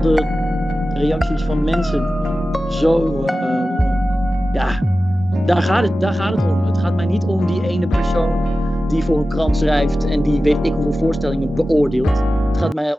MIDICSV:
0, 0, Header, 1, 4, 480
1, 0, Start_track
1, 0, Key_signature, -6, "minor"
1, 0, Tempo, 1034483
1, 1756, Time_signature, 4, 2, 24, 8
1, 5903, End_track
2, 0, Start_track
2, 0, Title_t, "Clean electric guitar"
2, 0, Program_c, 0, 27
2, 84, Note_on_c, 0, 78, 100
2, 562, Note_off_c, 0, 78, 0
2, 564, Note_on_c, 0, 77, 100
2, 628, Note_off_c, 0, 77, 0
2, 805, Note_on_c, 0, 76, 93
2, 884, Note_off_c, 0, 76, 0
2, 884, Note_on_c, 0, 75, 93
2, 1182, Note_on_c, 0, 73, 89
2, 1191, Note_off_c, 0, 75, 0
2, 1525, Note_on_c, 0, 78, 86
2, 1529, Note_off_c, 0, 73, 0
2, 2222, Note_off_c, 0, 78, 0
2, 5903, End_track
3, 0, Start_track
3, 0, Title_t, "Tine electric piano"
3, 0, Program_c, 1, 4
3, 0, Control_c, 1, 64, 127
3, 0, Note_on_c, 1, 51, 106
3, 0, Note_on_c, 1, 53, 124
3, 0, Note_on_c, 1, 54, 101
3, 0, Note_on_c, 1, 58, 103
3, 0, Note_on_c, 1, 61, 96
3, 442, Note_off_c, 1, 51, 0
3, 444, Note_off_c, 1, 54, 0
3, 447, Note_off_c, 1, 58, 0
3, 449, Note_off_c, 1, 61, 0
3, 451, Note_off_c, 1, 53, 0
3, 547, Note_on_c, 1, 51, 68
3, 551, Note_on_c, 1, 54, 57
3, 556, Note_on_c, 1, 58, 59
3, 560, Note_on_c, 1, 61, 59
3, 564, Note_on_c, 1, 65, 72
3, 666, Note_off_c, 1, 51, 0
3, 668, Note_off_c, 1, 54, 0
3, 671, Note_off_c, 1, 58, 0
3, 673, Note_off_c, 1, 61, 0
3, 675, Note_off_c, 1, 65, 0
3, 686, Note_on_c, 1, 51, 73
3, 691, Note_on_c, 1, 54, 69
3, 695, Note_on_c, 1, 58, 67
3, 699, Note_on_c, 1, 61, 66
3, 703, Note_on_c, 1, 65, 81
3, 978, Note_off_c, 1, 51, 0
3, 981, Note_off_c, 1, 54, 0
3, 983, Note_off_c, 1, 58, 0
3, 985, Note_off_c, 1, 61, 0
3, 987, Note_off_c, 1, 65, 0
3, 1029, Note_on_c, 1, 51, 74
3, 1032, Note_on_c, 1, 53, 56
3, 1038, Note_on_c, 1, 58, 68
3, 1041, Note_on_c, 1, 61, 67
3, 1046, Note_on_c, 1, 65, 81
3, 1063, Note_on_c, 1, 54, 68
3, 1069, Note_off_c, 1, 53, 0
3, 1504, Note_off_c, 1, 54, 0
3, 1510, Note_on_c, 1, 54, 75
3, 1512, Note_off_c, 1, 51, 0
3, 1513, Note_off_c, 1, 58, 0
3, 1515, Note_on_c, 1, 56, 68
3, 1518, Note_off_c, 1, 61, 0
3, 1518, Note_on_c, 1, 58, 68
3, 1521, Note_off_c, 1, 65, 0
3, 1521, Control_c, 1, 64, 0
3, 1523, Note_on_c, 1, 61, 70
3, 1528, Note_on_c, 1, 53, 79
3, 1610, Control_c, 1, 64, 127
3, 2316, Note_off_c, 1, 54, 0
3, 2319, Note_off_c, 1, 56, 0
3, 2320, Note_off_c, 1, 58, 0
3, 2323, Note_off_c, 1, 61, 0
3, 2325, Note_off_c, 1, 53, 0
3, 2468, Note_on_c, 1, 54, 77
3, 2472, Note_on_c, 1, 56, 72
3, 2477, Note_on_c, 1, 58, 69
3, 2481, Note_on_c, 1, 61, 74
3, 2486, Note_on_c, 1, 63, 85
3, 2587, Note_off_c, 1, 54, 0
3, 2589, Note_off_c, 1, 56, 0
3, 2591, Note_off_c, 1, 58, 0
3, 2593, Note_off_c, 1, 61, 0
3, 2596, Note_off_c, 1, 63, 0
3, 2607, Note_on_c, 1, 54, 85
3, 2612, Note_on_c, 1, 56, 76
3, 2616, Note_on_c, 1, 58, 81
3, 2621, Note_on_c, 1, 61, 81
3, 2624, Note_on_c, 1, 65, 97
3, 2899, Note_off_c, 1, 54, 0
3, 2901, Note_off_c, 1, 56, 0
3, 2903, Note_off_c, 1, 58, 0
3, 2906, Note_off_c, 1, 61, 0
3, 2907, Note_off_c, 1, 65, 0
3, 2946, Note_on_c, 1, 54, 89
3, 2951, Note_on_c, 1, 56, 84
3, 2955, Note_on_c, 1, 58, 77
3, 2959, Note_on_c, 1, 61, 81
3, 2963, Note_on_c, 1, 68, 99
3, 3360, Note_off_c, 1, 54, 0
3, 3363, Note_off_c, 1, 56, 0
3, 3365, Note_off_c, 1, 58, 0
3, 3367, Note_off_c, 1, 61, 0
3, 3369, Note_off_c, 1, 68, 0
3, 3428, Note_on_c, 1, 54, 76
3, 3431, Note_on_c, 1, 56, 71
3, 3436, Note_on_c, 1, 58, 73
3, 3440, Note_on_c, 1, 61, 71
3, 3445, Note_on_c, 1, 65, 89
3, 3637, Note_off_c, 1, 54, 0
3, 3638, Note_off_c, 1, 56, 0
3, 3641, Note_off_c, 1, 58, 0
3, 3643, Note_off_c, 1, 61, 0
3, 3645, Note_off_c, 1, 65, 0
3, 3668, Note_on_c, 1, 51, 111
3, 3672, Note_on_c, 1, 55, 102
3, 3677, Note_on_c, 1, 58, 103
3, 3681, Control_c, 1, 64, 0
3, 3681, Note_on_c, 1, 61, 101
3, 3685, Note_on_c, 1, 65, 126
3, 3767, Control_c, 1, 64, 127
3, 4284, Note_off_c, 1, 51, 0
3, 4286, Note_off_c, 1, 55, 0
3, 4288, Note_off_c, 1, 58, 0
3, 4290, Note_off_c, 1, 61, 0
3, 4293, Note_off_c, 1, 65, 0
3, 4387, Note_on_c, 1, 51, 77
3, 4392, Note_on_c, 1, 55, 67
3, 4396, Note_on_c, 1, 58, 69
3, 4400, Note_on_c, 1, 61, 68
3, 4405, Note_on_c, 1, 63, 83
3, 4506, Note_off_c, 1, 51, 0
3, 4509, Note_off_c, 1, 55, 0
3, 4511, Note_off_c, 1, 58, 0
3, 4513, Note_off_c, 1, 61, 0
3, 4515, Note_off_c, 1, 63, 0
3, 4527, Note_on_c, 1, 51, 84
3, 4532, Note_on_c, 1, 55, 78
3, 4536, Note_on_c, 1, 58, 79
3, 4540, Note_on_c, 1, 61, 76
3, 4544, Note_on_c, 1, 67, 97
3, 4819, Note_off_c, 1, 51, 0
3, 4821, Note_off_c, 1, 55, 0
3, 4823, Note_off_c, 1, 58, 0
3, 4825, Note_off_c, 1, 61, 0
3, 4828, Note_off_c, 1, 67, 0
3, 4868, Note_on_c, 1, 51, 88
3, 4871, Note_on_c, 1, 55, 80
3, 4876, Note_on_c, 1, 58, 81
3, 4881, Note_on_c, 1, 61, 83
3, 4885, Note_on_c, 1, 65, 98
3, 5484, Note_off_c, 1, 51, 0
3, 5486, Note_off_c, 1, 55, 0
3, 5488, Note_off_c, 1, 58, 0
3, 5491, Note_off_c, 1, 61, 0
3, 5493, Note_off_c, 1, 65, 0
3, 5586, Note_on_c, 1, 51, 108
3, 5590, Note_on_c, 1, 56, 98
3, 5595, Note_on_c, 1, 58, 103
3, 5599, Note_on_c, 1, 61, 102
3, 5601, Control_c, 1, 64, 0
3, 5604, Note_on_c, 1, 66, 127
3, 5672, Control_c, 1, 64, 127
3, 5903, Note_off_c, 1, 51, 0
3, 5903, Note_off_c, 1, 56, 0
3, 5903, Note_off_c, 1, 58, 0
3, 5903, Note_off_c, 1, 61, 0
3, 5903, Note_off_c, 1, 66, 0
3, 5903, End_track
4, 0, Start_track
4, 0, Title_t, "808-style bass"
4, 0, Program_c, 2, 38
4, 0, Note_on_c, 2, 27, 112
4, 538, Note_off_c, 2, 27, 0
4, 558, Note_on_c, 2, 27, 103
4, 1499, Note_off_c, 2, 27, 0
4, 1757, Note_on_c, 2, 30, 112
4, 2218, Note_off_c, 2, 30, 0
4, 2236, Note_on_c, 2, 42, 100
4, 2938, Note_off_c, 2, 42, 0
4, 2958, Note_on_c, 2, 42, 104
4, 3658, Note_off_c, 2, 42, 0
4, 3677, Note_on_c, 2, 27, 111
4, 4378, Note_off_c, 2, 27, 0
4, 4397, Note_on_c, 2, 27, 96
4, 5578, Note_off_c, 2, 27, 0
4, 5597, Note_on_c, 2, 32, 107
4, 5837, Note_on_c, 2, 44, 90
4, 5844, Note_off_c, 2, 32, 0
4, 5903, Note_off_c, 2, 44, 0
4, 5903, End_track
0, 0, End_of_file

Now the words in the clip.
de, de reacties van mensen zo. Uh, ja, daar gaat, het, daar gaat het om. Het gaat mij niet om die ene persoon die voor een krant schrijft en die weet ik hoeveel voorstellingen beoordeelt. Het gaat mij